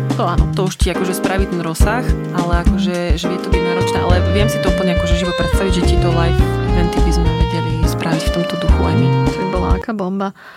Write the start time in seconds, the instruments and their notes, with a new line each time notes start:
Already playing: upright bass C3, grand piano G#3 A#3 C4 D#4 G4
0.10 snare, hi-hat pedal, ride
0.26 snare
0.38 upright bass D#3, kick, hi-hat pedal, ride
0.53 ride
0.66 hi-hat pedal, ride
0.81 kick
0.94 grand piano G#3 A#3 C4 D#4 G4, hi-hat pedal, ride
1.10 snare, ride
1.24 snare, hi-hat pedal, ride
1.39 kick, snare
1.52 snare, hi-hat pedal, ride
1.67 ride
1.80 upright bass D#3, grand piano G#3 A#3 C4 D#4 G4, kick, hi-hat pedal, ride
2.09 kick, hi-hat pedal, ride
2.24 ride
2.38 snare, hi-hat pedal, ride
2.53 kick, snare
2.66 upright bass G3, kick, hi-hat pedal, ride
2.82 ride
2.94 hi-hat pedal, ride
3.10 kick
3.23 grand piano G#3 A#3 C4 D#4 G4, hi-hat pedal, ride
3.39 snare, ride
3.52 soprano saxophone A#4, overdriven electric guitar A#4, kick, hi-hat pedal
3.81 hi-hat pedal, mid tom
3.96 floor tom
4.09 upright bass F2, grand piano G#3 A#3 C4 D#4 G4, soprano saxophone D5, overdriven electric guitar D5, kick, crash
4.25 ride
4.38 upright bass D3, hi-hat pedal
4.54 ride
4.66 upright bass F3, snare, ride
4.83 ride
4.96 upright bass F2, snare, hi-hat pedal
5.11 kick, ride
5.24 soprano saxophone C5, overdriven electric guitar C5, muted upright bass stroke, ride
5.40 upright bass D#2, ride
5.52 grand piano G#3 A#3 C4 D#4 A#4, soprano saxophone A#4, overdriven electric guitar A#4, muted upright bass stroke, kick, hi-hat pedal
5.69 upright bass F3, snare, ride
5.82 upright bass D#2, overdriven electric guitar F4, soprano saxophone F4, snare, ride
5.97 upright bass C2, kick, snare, ride
6.10 soprano saxophone F#4, overdriven electric guitar F#4, hi-hat pedal
6.25 ride
6.38 upright bass A#1, grand piano F3 G#3 C4 D4 G5, soprano saxophone G4, overdriven electric guitar G4, kick, ride
6.54 ride
6.67 upright bass G#1, soprano saxophone G#4, overdriven electric guitar G#4, hi-hat pedal
6.84 muted upright bass stroke, ride
6.97 upright bass A#1, snare, ride
7.13 ride
7.25 upright bass A#2, soprano saxophone A#4, overdriven electric guitar A#4, hi-hat pedal
7.41 kick, ride
7.54 ride
7.69 upright bass A#1, snare, ride
7.83 grand piano F3 G#3 C4 D4 G#4, kick, hi-hat pedal
7.99 ride
8.12 soprano saxophone D5, overdriven electric guitar D5, snare, ride
8.27 kick, snare, ride
8.40 hi-hat pedal
8.56 ride
8.69 upright bass D#2, grand piano F3 A#3 C4 D#4 G4, overdriven electric guitar A#4, soprano saxophone A#4, kick, ride
8.84 ride
8.97 upright bass C3, hi-hat pedal
9.13 ride
9.25 upright bass D#3, snare, ride
9.42 ride
9.55 upright bass D#2, hi-hat pedal
9.70 kick, ride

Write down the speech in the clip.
to áno. To už ti akože spraví ten rozsah, ale akože, že vie to byť náročné, ale viem si to úplne akože živo predstaviť, že tieto live eventy by sme vedeli spraviť v tomto duchu aj my. To by bola aká bomba.